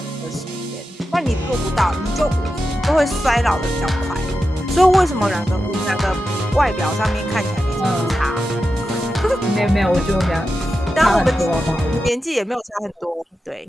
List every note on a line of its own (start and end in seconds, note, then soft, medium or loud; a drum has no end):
0.00 0.73 C#3 medium
0.00 0.74 G#3 medium
0.00 0.74 A#3 medium
0.00 0.73 C#4 loud
0.00 0.74 F4 medium
0.00 0.74 C6 medium
0.34 high conga medium
0.47 open hi-hat medium
1.00 snare soft
1.14 snare medium
1.25 1.45 D#2 loud
1.25 2.54 A#2 medium
1.25 2.55 D#3 medium
1.25 2.55 F#3 medium
1.25 2.55 C#4 loud
1.25 9.69 C6 medium
1.25 kick loud
1.25 closed hi-hat medium
1.25 crash loud
1.53 1.62 D#1 medium
1.53 2.07 D#4 loud
1.53 open hi-hat loud
1.66 1.76 D#1 medium
1.66 closed hi-hat medium
1.79 1.98 D#2 medium
1.79 kick loud
1.79 clap loud
1.79 closed hi-hat medium
1.93 cross-stick medium
1.93 closed hi-hat medium
2.06 2.15 D#1 medium
2.06 2.60 F4 medium
2.06 open hi-hat loud
2.19 2.28 D#1 medium
2.19 cross-stick medium
2.19 closed hi-hat medium
2.31 2.51 D#2 medium
2.31 kick loud
2.31 closed hi-hat medium
2.45 cross-stick medium
2.57 2.68 D#1 loud
2.57 2.70 A#2 medium
2.57 2.70 D#3 medium
2.57 2.70 F#3 medium
2.57 2.70 C#4 loud
2.57 3.12 F#4 loud
2.57 open hi-hat loud
2.71 2.81 D#1 medium
2.71 closed hi-hat medium
2.84 2.94 D#2 medium
2.84 kick loud
2.84 clap loud
2.84 closed hi-hat medium
2.97 3.07 A#2 medium
2.97 3.07 D#3 medium
2.97 3.08 F#3 medium
2.97 3.08 C#4 loud
2.97 closed hi-hat soft
3.10 3.20 D#1 medium
3.10 3.18 A#2 medium
3.10 3.18 D#3 medium
3.10 3.18 F#3 medium
3.10 3.18 C#4 loud
3.10 3.39 G#4 loud
3.10 open hi-hat loud
3.24 3.33 D#1 medium
3.24 closed hi-hat medium
3.36 3.56 D#2 loud
3.36 4.65 A#2 medium
3.36 4.65 D#3 medium
3.36 4.66 F#3 medium
3.36 4.66 C#4 loud
3.36 4.95 A#4 loud
3.36 kick loud
3.36 closed hi-hat medium
3.51 closed hi-hat medium
3.63 3.73 D#1 medium
3.63 open hi-hat loud
3.76 3.86 D#1 medium
3.76 closed hi-hat medium
3.89 4.09 D#2 medium
3.89 kick loud
3.89 clap loud
3.89 closed hi-hat medium
4.03 closed hi-hat medium
4.16 4.26 D#1 medium
4.16 open hi-hat loud
4.29 4.39 D#1 medium
4.29 cross-stick medium
4.29 closed hi-hat medium
4.42 4.61 D#2 medium
4.42 kick loud
4.42 closed hi-hat medium
4.56 closed hi-hat medium
4.68 4.78 D#1 loud
4.68 4.80 A#2 medium
4.68 4.80 D#3 medium
4.68 4.81 F#3 medium
4.68 4.81 C#4 loud
4.68 open hi-hat loud
4.82 4.91 D#1 medium
4.82 closed hi-hat medium
4.94 5.04 D#2 medium
4.94 kick loud
4.94 clap loud
4.94 closed hi-hat medium
5.08 5.18 A#2 medium
5.08 5.18 D#3 medium
5.08 5.18 F#3 medium
5.08 5.18 C#4 loud
5.08 closed hi-hat medium
5.20 5.31 G#2 medium
5.20 5.28 C3 medium
5.20 5.28 F#3 medium
5.20 5.28 G#3 medium
5.20 5.29 D#4 loud
5.20 open hi-hat loud
5.34 5.44 G#2 medium
5.34 closed hi-hat medium
5.46 5.67 G#1 loud
5.46 6.75 C3 medium
5.46 6.76 F#3 medium
5.46 6.76 G#3 medium
5.46 6.76 D#4 loud
5.46 kick loud
5.46 closed hi-hat medium
5.73 5.84 G#2 medium
5.73 6.54 G#4 loud
5.73 open hi-hat loud
5.87 5.96 G#2 medium
5.87 closed hi-hat medium
6.00 6.19 G#1 medium
6.00 kick loud
6.00 clap loud
6.00 closed hi-hat medium
6.13 cross-stick medium
6.13 closed hi-hat soft
6.26 6.36 G#2 medium
6.26 open hi-hat loud
6.40 6.49 G#2 medium
6.40 cross-stick medium
6.40 closed hi-hat medium
6.52 6.72 G#1 medium
6.52 7.05 C5 loud
6.52 kick loud
6.52 closed hi-hat medium
6.66 cross-stick medium
6.79 6.89 G#2 loud
6.79 6.91 C3 medium
6.79 6.91 F#3 medium
6.79 6.91 G#3 medium
6.79 6.91 D#4 loud
6.79 open hi-hat loud
6.92 7.02 G#2 medium
6.92 closed hi-hat medium
7.05 7.15 G#1 medium
7.05 7.60 C5 loud
7.05 kick loud
7.05 clap loud
7.05 closed hi-hat medium
7.18 7.28 C3 medium
7.18 7.28 F#3 medium
7.18 7.29 G#3 medium
7.18 7.29 D#4 loud
7.18 closed hi-hat medium
7.31 7.41 G#2 medium
7.31 7.39 C3 loud
7.31 7.39 F#3 medium
7.31 7.39 G#3 medium
7.31 7.40 D#4 loud
7.31 open hi-hat loud
7.45 7.54 G#2 medium
7.45 closed hi-hat medium
7.57 7.77 A#1 loud
7.57 8.86 C#3 medium
7.57 8.86 G#3 medium
7.57 8.87 A#3 medium
7.57 8.87 F4 loud
7.57 8.10 G#4 loud
7.57 kick loud
7.57 closed hi-hat medium
7.72 closed hi-hat medium
7.84 7.94 A#2 medium
7.84 open hi-hat loud
7.98 8.07 A#2 medium
7.98 closed hi-hat medium
8.10 8.30 A#1 medium
8.10 8.59 A#4 loud
8.10 kick loud
8.10 clap loud
8.10 closed hi-hat medium
8.25 closed hi-hat medium
8.37 8.47 A#2 medium
8.37 open hi-hat loud
8.50 8.59 A#2 medium
8.50 cross-stick medium
8.50 closed hi-hat medium
8.63 8.82 A#1 medium
8.63 9.18 A#4 loud
8.63 kick loud
8.63 closed hi-hat medium
8.77 closed hi-hat medium
8.89 8.99 A#2 loud
8.89 9.39 C#3 medium
8.89 9.39 G#3 medium
8.89 9.39 A#3 medium
8.89 9.39 F4 medium
8.89 open hi-hat loud
9.03 9.12 A#2 medium
9.03 closed hi-hat medium
9.15 9.25 A#1 loud
9.15 9.44 G#4 loud
9.15 kick loud
9.15 clap loud
9.15 closed hi-hat medium
9.29 closed hi-hat medium
9.41 9.52 A#2 medium
9.41 9.65 C#3 medium
9.41 9.65 G#3 medium
9.41 9.65 A#3 medium
9.41 9.66 F4 medium
9.41 9.97 F#4 loud
9.41 open hi-hat loud
9.55 9.65 A#2 medium
9.55 closed hi-hat medium
9.67 9.88 D#2 loud
9.67 10.96 A#2 medium
9.67 10.97 D#3 medium
9.67 10.97 F#3 medium
9.67 10.97 C#4 loud
9.67 12.09 D#6 medium
9.67 kick loud
9.67 closed hi-hat medium
9.82 low conga medium
9.94 10.04 D#1 medium
9.94 10.42 D#4 loud
9.94 open hi-hat loud
9.94 high bongo soft
9.94 high conga loud
10.09 10.18 D#1 medium
10.09 closed hi-hat medium
10.20 10.40 D#2 medium
10.20 kick loud
10.20 clap loud
10.20 closed hi-hat medium
10.20 high bongo medium
10.34 cross-stick medium
10.34 closed hi-hat soft
10.34 high conga medium
10.40 10.49 F#4 medium
10.47 10.57 D#1 medium
10.47 11.00 F4 medium
10.47 open hi-hat loud
10.61 10.70 D#1 medium
10.61 cross-stick medium
10.61 closed hi-hat medium
10.61 high bongo soft
10.73 10.93 D#2 medium
10.73 kick loud
10.73 closed hi-hat medium
10.87 cross-stick medium
10.87 high bongo medium
10.87 high conga medium
11.00 11.10 D#1 loud
11.00 11.12 A#2 medium
11.00 11.12 D#3 medium
11.00 11.12 F#3 medium
11.00 11.12 C#4 loud
11.00 11.54 F#4 loud
11.00 open hi-hat loud
11.14 11.23 D#1 medium
11.14 closed hi-hat medium
11.26 11.36 D#2 loud
11.26 kick loud
11.26 clap loud
11.26 closed hi-hat medium
11.26 high bongo medium
11.26 high conga medium
11.40 11.50 A#2 medium
11.40 11.50 D#3 medium
11.40 11.50 F#3 medium
11.40 11.50 C#4 loud
11.40 closed hi-hat soft
11.52 11.62 D#1 medium
11.52 11.60 A#2 medium
11.52 11.60 D#3 medium
11.52 11.60 F#3 medium
11.52 11.60 C#4 loud
11.52 11.79 A#4 loud
11.52 open hi-hat loud
11.52 high bongo medium
11.52 low conga medium
11.66 11.75 D#1 medium
11.66 closed hi-hat medium
11.66 high conga loud
11.78 11.98 D#2 loud
11.78 12.09 A#2 loud
11.78 12.09 D#3 medium
11.78 12.09 F#3 medium
11.78 12.09 C#4 loud
11.78 12.09 A#4 loud
11.78 kick loud
11.78 closed hi-hat medium
11.93 closed hi-hat medium
11.93 high bongo medium
11.93 low conga medium
12.05 12.09 D#1 medium
12.05 high conga loud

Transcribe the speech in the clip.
的时间，但你做不到，你就你就会衰老的比较快。所以为什么两个我们两个外表上面看起来没什么嗯差，没有没有，我觉得我们俩差但我们我？们年纪也没有差很多，对。